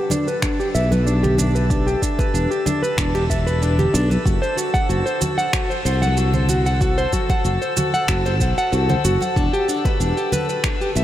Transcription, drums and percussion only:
0.10 high conga, low conga, shaker
0.28 shaker
0.42 finger snap, kick, shaker
0.60 shaker
0.75 high bongo, shaker
0.92 high conga, shaker
1.07 shaker
1.24 low conga, shaker
1.38 low conga, shaker
1.56 shaker
1.70 kick, shaker
1.87 shaker
2.02 kick, shaker
2.19 kick, high bongo, shaker
2.35 shaker
2.52 shaker
2.66 high bongo, high conga, low conga, shaker
2.84 shaker
2.98 finger snap, kick, shaker
3.15 high bongo, shaker
3.30 kick, shaker
3.47 shaker
3.62 shaker
3.79 low conga, shaker
3.95 shaker
4.11 high conga, shaker
4.26 kick, shaker
4.43 shaker
4.58 shaker
4.74 kick, high bongo, shaker
4.90 shaker
5.07 shaker
5.22 high conga, low conga, shaker
5.39 shaker
5.53 finger snap, kick, shaker
5.71 shaker
5.86 high bongo, shaker
6.02 high conga, shaker
6.17 shaker
6.34 low conga, shaker
6.49 low conga, shaker
6.66 shaker
6.81 kick, shaker
6.98 shaker
7.13 kick, high conga, shaker
7.30 kick, high bongo, shaker
7.45 shaker
7.62 shaker
7.77 high bongo, high conga, low conga, shaker
7.94 shaker
8.08 finger snap, kick, shaker
8.26 high bongo, shaker
8.41 kick, shaker
8.58 shaker
8.73 shaker
8.89 low conga, shaker
9.05 shaker
9.21 high conga, shaker
9.36 kick, shaker
9.54 shaker
9.69 shaker
9.85 kick, high bongo, shaker
10.01 shaker
10.17 shaker
10.32 high conga, low conga, shaker
10.49 shaker
10.64 finger snap, kick, shaker
10.81 shaker
10.95 high bongo, shaker

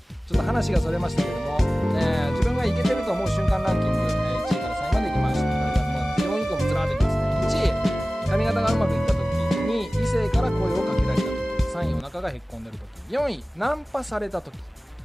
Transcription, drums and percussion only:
0.34 kick, closed hi-hat
0.76 kick, closed hi-hat
1.18 snare, closed hi-hat
1.59 kick, closed hi-hat
2.01 closed hi-hat
2.42 kick, closed hi-hat
2.85 snare, closed hi-hat
3.26 closed hi-hat
3.48 kick
3.67 closed hi-hat
4.09 closed hi-hat
4.51 snare, closed hi-hat
4.92 kick, closed hi-hat
5.34 closed hi-hat
5.75 kick, closed hi-hat
6.18 snare, closed hi-hat
6.59 closed hi-hat
7.00 kick, closed hi-hat
7.42 closed hi-hat
7.65 kick
7.84 snare, closed hi-hat
8.26 closed hi-hat
8.50 snare
8.67 closed hi-hat
9.08 kick, closed hi-hat
9.32 closed hi-hat
9.51 snare, closed hi-hat
9.93 closed hi-hat
10.34 kick, closed hi-hat
10.75 closed hi-hat
10.99 kick
11.17 snare, closed hi-hat
11.59 kick, closed hi-hat

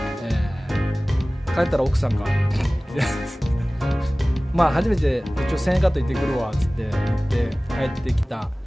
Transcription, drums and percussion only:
0.17 closed hi-hat, high bongo
0.31 kick, closed hi-hat
0.69 closed hi-hat
0.95 closed hi-hat
1.08 kick, cross-stick, closed hi-hat
1.47 closed hi-hat, low bongo
1.73 closed hi-hat
1.86 kick, closed hi-hat
2.26 closed hi-hat
2.50 closed hi-hat, high bongo
2.63 kick, cross-stick, closed hi-hat, high bongo
3.03 open hi-hat, high bongo, low bongo
3.28 closed hi-hat
3.42 kick, closed hi-hat
3.81 closed hi-hat
4.06 closed hi-hat
4.19 kick, cross-stick, closed hi-hat
4.59 closed hi-hat, low bongo
4.84 closed hi-hat
4.98 kick, closed hi-hat
5.37 closed hi-hat
5.61 closed hi-hat, high bongo
5.75 kick, cross-stick, closed hi-hat, high bongo
6.14 open hi-hat, high bongo, low bongo
6.40 closed hi-hat
6.53 kick, closed hi-hat
6.92 closed hi-hat
7.18 closed hi-hat
7.31 kick, cross-stick, closed hi-hat
7.70 closed hi-hat, low bongo
7.95 closed hi-hat
8.09 kick, closed hi-hat

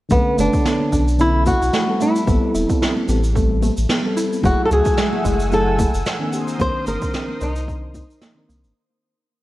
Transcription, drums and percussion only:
0.11 kick, high conga, low conga, cabasa
0.38 cabasa
0.53 kick, cabasa
0.65 snare, cabasa
0.80 high conga
0.92 kick, cabasa
1.08 cabasa
1.19 cabasa
1.46 kick, high conga, cabasa
1.62 cabasa
1.73 snare, cabasa
2.01 cabasa
2.16 cabasa
2.27 kick, high conga, low conga, cabasa
2.55 cabasa
2.69 kick, cabasa
2.82 snare, cabasa
2.97 high conga
3.08 cabasa
3.24 cabasa
3.36 kick, cabasa
3.62 high conga, cabasa
3.77 cabasa
3.89 snare, cabasa
4.17 cabasa
4.33 cabasa
4.43 kick, high conga, low conga, cabasa
4.71 cabasa
4.85 kick, cabasa
4.98 snare, cabasa
5.13 high conga
5.25 kick, cabasa
5.40 cabasa
5.52 cabasa
5.79 kick, high conga, cabasa
5.94 cabasa
6.06 snare, cabasa
6.33 cabasa
6.48 cabasa
6.60 kick, high conga, low conga, cabasa
6.87 cabasa
7.02 kick, cabasa
7.14 snare, cabasa
7.28 high conga
7.41 cabasa
7.56 cabasa
7.68 kick, cabasa
7.94 kick, high conga, cabasa
8.10 cabasa
8.21 snare, cabasa
8.50 cabasa
8.64 cabasa

